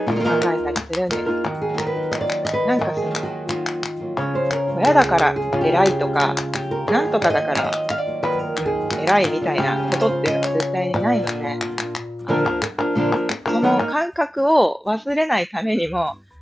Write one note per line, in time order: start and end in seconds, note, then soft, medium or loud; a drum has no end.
0.07 0.23 A#2 medium
0.07 0.10 D#3 medium
0.07 0.10 A#3 medium
0.07 0.10 D#4 medium
0.07 0.10 F4 medium
0.07 0.11 A#4 medium
0.11 0.14 D#3 medium
0.11 0.15 A#3 soft
0.11 0.14 D#4 medium
0.11 0.15 F4 medium
0.15 0.19 D#3 medium
0.15 0.19 A#3 medium
0.15 0.19 D#4 medium
0.15 0.19 F4 medium
0.15 0.20 A#4 medium
0.20 0.23 D#3 medium
0.20 0.24 A#3 medium
0.20 0.24 D#4 medium
0.20 0.24 F4 medium
0.20 0.24 A#4 medium
0.24 0.41 A#2 medium
0.24 0.41 D#3 medium
0.24 0.41 A#3 medium
0.24 0.41 D#4 medium
0.24 0.41 F4 medium
0.24 0.40 A#4 medium
0.41 0.75 A#3 soft
0.41 0.75 D#4 soft
0.41 0.75 F4 medium
0.41 0.75 A#4 medium
0.41 clap medium
0.76 muted nylon-string guitar stroke medium
0.76 clap medium
0.94 clap medium
1.09 1.26 A#3 soft
1.09 1.27 D#4 soft
1.09 1.26 F4 medium
1.09 1.25 A#4 medium
1.09 clap medium
1.26 1.45 A#3 soft
1.26 1.44 D#4 soft
1.26 1.44 F4 soft
1.26 1.45 G#4 medium
1.26 1.43 A#4 medium
1.44 2.79 D#3 medium
1.44 1.96 F#4 medium
1.44 muted nylon-string guitar stroke medium
1.62 1.78 G#4 medium
1.69 1.72 D#3 soft
1.69 1.73 F#3 soft
1.69 1.73 A#3 soft
1.69 1.74 F4 soft
1.73 1.77 D#3 soft
1.73 1.77 F#3 medium
1.73 1.78 A#3 medium
1.73 1.78 F4 medium
1.78 2.10 D#3 medium
1.78 2.11 F#3 medium
1.78 2.12 A#3 medium
1.78 2.12 F4 medium
1.78 1.86 A#4 medium
1.78 clap medium
1.87 2.13 B4 medium
1.96 2.79 D#4 soft
2.11 2.45 D#3 medium
2.11 2.45 F#3 medium
2.11 2.46 A#3 medium
2.11 2.46 F4 medium
2.11 2.20 D#5 medium
2.11 clap medium
2.21 2.44 D5 medium
2.30 clap medium
2.45 2.89 D#5 medium
2.45 muted nylon-string guitar stroke soft
2.45 clap medium
2.53 2.79 B4 medium
2.63 2.81 F#3 soft
2.63 2.80 A#3 soft
2.63 2.80 F4 soft
2.79 4.15 D#3 medium
2.79 2.96 A#4 medium
2.79 muted nylon-string guitar stroke medium
2.97 3.57 G#4 medium
3.01 3.05 D#3 soft
3.01 3.05 F#3 soft
3.01 3.05 A#3 soft
3.01 3.06 F4 soft
3.06 3.09 D#3 soft
3.06 3.09 F#3 soft
3.06 3.10 A#3 soft
3.06 3.10 F4 soft
3.10 3.14 D#3 medium
3.10 3.14 F#3 medium
3.10 3.14 A#3 medium
3.10 3.15 F4 medium
3.15 3.47 D#3 medium
3.15 3.48 F#3 medium
3.15 3.49 A#3 medium
3.15 3.49 F4 medium
3.15 clap medium
3.23 3.48 F#4 medium
3.49 3.82 D#3 medium
3.49 3.82 F#3 medium
3.49 3.83 A#3 medium
3.49 4.17 F4 medium
3.49 3.83 F4 medium
3.49 clap medium
3.67 clap medium
3.83 muted nylon-string guitar stroke soft
3.83 clap medium
4.00 4.17 F#3 soft
4.00 4.17 A#3 soft
4.00 4.16 F4 soft
4.17 4.33 C#3 medium
4.17 5.51 C#3 medium
4.17 4.34 F3 medium
4.17 4.34 G#3 medium
4.17 4.33 C#4 medium
4.17 4.32 F4 medium
4.17 4.69 C#5 medium
4.33 4.50 G#3 soft
4.33 4.50 C#4 soft
4.33 4.50 F4 soft
4.33 4.52 C5 medium
4.50 4.85 A#4 medium
4.50 muted nylon-string guitar stroke soft
4.50 clap medium
4.67 4.84 G#3 soft
4.67 4.85 C#4 soft
4.67 4.84 F4 soft
4.84 5.01 C#3 medium
4.84 5.01 F3 medium
4.84 5.01 G#3 medium
4.84 5.02 C#4 medium
4.84 5.00 F4 medium
4.84 5.35 G#4 medium
4.84 clap medium
5.02 5.18 G#3 soft
5.02 5.18 C#4 soft
5.02 5.18 F4 soft
5.02 clap medium
5.19 muted nylon-string guitar stroke soft
5.19 clap medium
5.35 5.52 G#3 soft
5.35 5.52 C#4 soft
5.35 5.52 F4 soft
5.35 5.87 G#4 medium
5.52 5.69 C#3 medium
5.52 6.86 C#3 medium
5.52 5.69 F3 medium
5.52 5.69 G#3 medium
5.52 5.69 C#4 medium
5.52 5.95 F4 medium
5.52 5.68 F4 medium
5.61 6.20 G4 medium
5.69 5.86 G#3 soft
5.69 5.86 C#4 soft
5.69 5.86 F4 soft
5.86 6.71 G#4 medium
5.86 muted nylon-string guitar stroke soft
5.86 clap medium
6.03 6.20 G#3 soft
6.03 6.20 C#4 soft
6.03 6.19 F4 soft
6.03 6.88 F4 soft
6.20 6.36 C#3 medium
6.20 6.37 F3 medium
6.20 6.37 G#3 medium
6.20 6.37 C#4 medium
6.20 6.36 F4 medium
6.20 clap medium
6.37 6.54 G#3 soft
6.37 6.54 C#4 soft
6.37 6.53 F4 soft
6.37 clap medium
6.54 6.88 G4 medium
6.54 muted nylon-string guitar stroke soft
6.54 clap medium
6.71 6.88 G#3 soft
6.71 6.88 C#4 soft
6.71 6.87 F4 soft
6.71 6.88 A#4 medium
6.87 7.04 D#3 medium
6.87 8.21 D#3 medium
6.87 7.04 F#3 medium
6.87 7.04 A#3 medium
6.87 7.03 F4 medium
6.87 7.38 G#4 medium
7.04 7.20 F#3 soft
7.04 7.21 A#3 soft
7.04 7.21 F4 soft
7.04 7.56 A#4 medium
7.21 7.30 D5 medium
7.21 muted nylon-string guitar stroke soft
7.21 clap medium
7.30 7.56 D#5 medium
7.38 7.54 F#3 soft
7.38 7.55 A#3 soft
7.38 7.54 F4 soft
7.38 8.21 F#4 soft
7.54 7.71 D#3 medium
7.54 7.72 F#3 medium
7.54 7.72 A#3 medium
7.54 7.71 F4 medium
7.54 7.64 F5 loud
7.54 clap medium
7.64 7.90 D#5 medium
7.72 7.88 F#3 soft
7.72 7.89 A#3 soft
7.72 7.88 F4 soft
7.72 clap medium
7.89 7.98 F5 medium
7.89 muted nylon-string guitar stroke soft
7.89 clap medium
7.98 8.57 D5 loud
8.06 8.22 F#3 soft
8.06 8.23 A#3 soft
8.06 8.22 F4 soft
8.23 8.39 D#3 medium
8.23 9.23 D#3 medium
8.23 8.40 F#3 medium
8.23 8.39 A#3 medium
8.23 8.38 F4 medium
8.23 8.39 B4 medium
8.39 8.56 F#3 soft
8.39 8.56 A#3 soft
8.39 8.56 F4 soft
8.39 8.65 A#4 medium
8.57 8.91 D#4 soft
8.57 muted nylon-string guitar stroke soft
8.57 clap medium
8.66 9.25 G#4 medium
8.73 8.90 F#3 soft
8.73 8.90 A#3 soft
8.73 8.90 F4 soft
8.90 9.07 D#3 medium
8.90 9.07 F#3 medium
8.90 9.07 A#3 medium
8.90 9.06 F4 medium
8.90 9.25 F#4 medium
8.90 clap medium
9.07 9.23 F#3 soft
9.07 9.24 A#3 soft
9.07 9.24 F4 soft
9.07 clap medium
9.24 9.41 D#3 medium
9.24 9.59 F4 medium
9.24 muted nylon-string guitar stroke soft
9.24 clap medium
9.41 9.58 D3 medium
9.41 9.58 F#3 soft
9.41 9.58 A#3 soft
9.41 9.57 F4 soft
9.41 9.59 G#4 medium
9.58 10.91 C#3 medium
9.58 10.01 G4 medium
9.58 muted nylon-string guitar stroke medium
9.76 9.81 F3 soft
9.76 9.82 G#3 soft
9.76 9.82 C#4 soft
9.76 9.83 F4 soft
9.76 9.92 G#4 medium
9.83 9.86 F3 soft
9.83 9.86 G#3 soft
9.83 9.87 C#4 medium
9.83 9.87 F4 soft
9.87 9.91 F3 medium
9.87 9.91 G#3 medium
9.87 9.91 C#4 medium
9.87 9.92 F4 medium
9.92 10.08 C#3 medium
9.92 10.08 F3 medium
9.92 10.09 G#3 medium
9.92 10.08 C#4 medium
9.92 10.07 F4 medium
9.92 10.35 A#4 medium
9.92 clap medium
10.01 10.26 C5 medium
10.08 10.25 G#3 soft
10.08 10.26 C#4 soft
10.08 10.25 F4 soft
10.08 12.29 F4 soft
10.25 10.42 C#3 medium
10.25 10.42 F3 medium
10.25 10.43 G#3 medium
10.25 10.42 C#4 medium
10.25 10.41 F4 medium
10.25 10.44 D#5 medium
10.25 clap medium
10.42 10.59 G#3 soft
10.42 10.59 C#4 soft
10.42 10.59 F4 soft
10.42 10.94 C#5 medium
10.42 clap medium
10.59 muted nylon-string guitar stroke soft
10.59 clap medium
10.94 12.27 A#2 medium
10.94 12.29 D5 medium
10.94 muted nylon-string guitar stroke medium
11.14 11.17 D3 soft
11.14 11.17 A#3 soft
11.14 11.18 D4 soft
11.14 11.18 F4 soft
11.18 11.21 D3 soft
11.18 11.22 A#3 soft
11.18 11.22 D4 medium
11.18 11.22 F4 soft
11.22 11.26 D3 medium
11.22 11.26 A#3 soft
11.22 11.27 D4 medium
11.22 11.27 F4 medium
11.27 11.44 A#2 medium
11.27 11.44 D3 medium
11.27 11.44 A#3 medium
11.27 11.44 D4 medium
11.27 11.42 F4 medium
11.27 clap medium
11.44 11.61 A#3 soft
11.44 11.61 D4 soft
11.44 11.60 F4 soft
11.61 11.77 A#2 medium
11.61 11.78 D3 medium
11.61 11.78 A#3 medium
11.61 11.78 D4 medium
11.61 11.77 F4 medium
11.61 clap medium
11.78 11.94 A#3 soft
11.78 11.95 D4 soft
11.78 11.94 F4 soft
11.78 clap medium
11.95 muted nylon-string guitar stroke soft
11.95 clap medium
12.28 12.45 A#2 medium
12.28 12.45 D3 medium
12.28 12.45 F3 medium
12.28 12.45 A#3 medium
12.28 12.45 D4 medium
12.28 12.44 A#4 medium
12.45 12.61 F3 soft
12.45 12.61 A#3 soft
12.45 12.61 D4 medium
12.45 12.61 A#4 medium
12.62 muted nylon-string guitar stroke medium
12.62 clap medium
12.78 12.95 F3 soft
12.78 12.95 A#3 soft
12.78 12.95 D4 medium
12.78 12.95 A#4 medium
12.95 13.12 A#2 medium
12.95 13.12 D3 medium
12.95 13.12 F3 medium
12.95 13.13 A#3 medium
12.95 13.12 D4 medium
12.95 13.11 A#4 medium
13.12 13.29 F3 soft
13.12 13.29 A#3 soft
13.12 13.29 D4 soft
13.12 13.29 A#4 medium
13.30 muted nylon-string guitar stroke medium
13.30 clap medium
13.46 13.63 F3 soft
13.46 13.62 A#3 medium
13.46 13.63 D4 medium
13.46 13.63 A#4 medium
13.62 13.79 D#3 medium
13.62 13.79 F#3 medium
13.62 13.80 A#3 medium
13.62 13.79 D#4 medium
13.62 13.78 A#4 medium
13.79 13.94 A#3 soft
13.79 13.94 D#4 medium
13.79 13.94 A#4 medium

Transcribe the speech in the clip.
考えたりするんですけど、なんかその、親だから偉いとか、なんとかだから、うん、偉いみたいなことっていうのは絶対にないので、あの、その感覚を忘れないためにも、